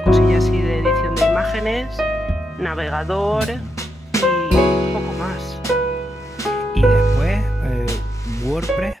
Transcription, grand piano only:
0, 0, Header, 1, 2, 480
1, 0, Start_track
1, 0, Key_signature, 5, "minor"
1, 0, Tempo, 1117318
1, 22, Time_signature, 4, 2, 24, 8
1, 3838, End_track
2, 0, Start_track
2, 0, Title_t, "Grand piano"
2, 0, Program_c, 0, 0
2, 0, Control_c, 0, 64, 127
2, 0, Note_on_c, 0, 75, 62
2, 26, Note_on_c, 0, 54, 40
2, 26, Note_on_c, 0, 60, 39
2, 28, Control_c, 0, 64, 0
2, 30, Note_on_c, 0, 64, 47
2, 31, Note_on_c, 0, 66, 41
2, 103, Control_c, 0, 64, 127
2, 365, Note_on_c, 0, 72, 60
2, 369, Note_off_c, 0, 75, 0
2, 502, Note_off_c, 0, 72, 0
2, 520, Note_on_c, 0, 76, 64
2, 812, Note_off_c, 0, 76, 0
2, 854, Note_on_c, 0, 75, 64
2, 1814, Note_on_c, 0, 72, 61
2, 1825, Note_off_c, 0, 75, 0
2, 1928, Note_off_c, 0, 54, 0
2, 1934, Note_on_c, 0, 54, 50
2, 1941, Note_off_c, 0, 60, 0
2, 1942, Note_on_c, 0, 59, 41
2, 1943, Note_off_c, 0, 64, 0
2, 1944, Note_off_c, 0, 66, 0
2, 1944, Control_c, 0, 64, 0
2, 1950, Note_on_c, 0, 64, 43
2, 1957, Note_on_c, 0, 68, 53
2, 1961, Note_off_c, 0, 72, 0
2, 1966, Note_on_c, 0, 73, 64
2, 2021, Control_c, 0, 64, 127
2, 2446, Note_off_c, 0, 73, 0
2, 2446, Note_on_c, 0, 71, 66
2, 2735, Note_off_c, 0, 71, 0
2, 2765, Note_off_c, 0, 68, 0
2, 2771, Note_on_c, 0, 68, 60
2, 2920, Note_off_c, 0, 68, 0
2, 2934, Note_on_c, 0, 71, 59
2, 3700, Note_off_c, 0, 71, 0
2, 3733, Note_on_c, 0, 73, 59
2, 3838, Note_off_c, 0, 54, 0
2, 3838, Note_off_c, 0, 59, 0
2, 3838, Note_off_c, 0, 64, 0
2, 3838, Note_off_c, 0, 73, 0
2, 3838, End_track
0, 0, End_of_file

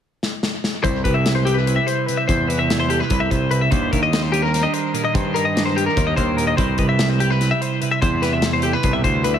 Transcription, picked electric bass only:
0, 0, Header, 1, 2, 480
1, 0, Start_track
1, 0, Tempo, 409556
1, 993, Time_signature, 7, 3, 24, 8
1, 11005, End_track
2, 0, Start_track
2, 0, Title_t, "Picked electric bass"
2, 0, Program_c, 0, 34
2, 996, Note_on_c, 0, 36, 83
2, 1207, Note_off_c, 0, 36, 0
2, 1233, Note_on_c, 0, 36, 76
2, 2083, Note_off_c, 0, 36, 0
2, 2684, Note_on_c, 0, 40, 81
2, 3529, Note_off_c, 0, 40, 0
2, 3641, Note_on_c, 0, 36, 83
2, 3850, Note_off_c, 0, 36, 0
2, 3883, Note_on_c, 0, 36, 76
2, 4303, Note_off_c, 0, 36, 0
2, 4359, Note_on_c, 0, 39, 80
2, 4568, Note_off_c, 0, 39, 0
2, 4608, Note_on_c, 0, 39, 77
2, 5451, Note_off_c, 0, 39, 0
2, 6034, Note_on_c, 0, 43, 87
2, 6884, Note_off_c, 0, 43, 0
2, 6999, Note_on_c, 0, 39, 91
2, 7209, Note_off_c, 0, 39, 0
2, 7236, Note_on_c, 0, 39, 78
2, 7659, Note_off_c, 0, 39, 0
2, 7718, Note_on_c, 0, 36, 81
2, 7928, Note_off_c, 0, 36, 0
2, 7957, Note_on_c, 0, 36, 78
2, 8805, Note_off_c, 0, 36, 0
2, 9405, Note_on_c, 0, 40, 88
2, 10250, Note_off_c, 0, 40, 0
2, 10362, Note_on_c, 0, 36, 79
2, 10571, Note_off_c, 0, 36, 0
2, 10600, Note_on_c, 0, 38, 74
2, 11005, Note_off_c, 0, 38, 0
2, 11005, End_track
0, 0, End_of_file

